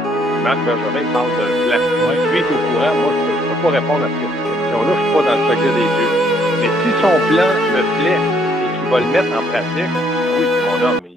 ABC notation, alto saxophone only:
X:1
M:4/4
L:1/16
Q:1/4=109
K:E
V:1 name="Alto saxophone"
G6 z2 B8 | A2 G8 z6 | G8 B8 | A8 G4 F3 z |
G6 z2 B8 |]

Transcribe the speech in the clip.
Marc Bergevin parle d'un plan. Lui est au courant. Moi, je ne peux pas répondre à cette question-là. Je ne suis pas dans le secret des dieux. Mais si son plan me plaît et qu'il va le mettre en pratique, ben oui, c'est mon homme.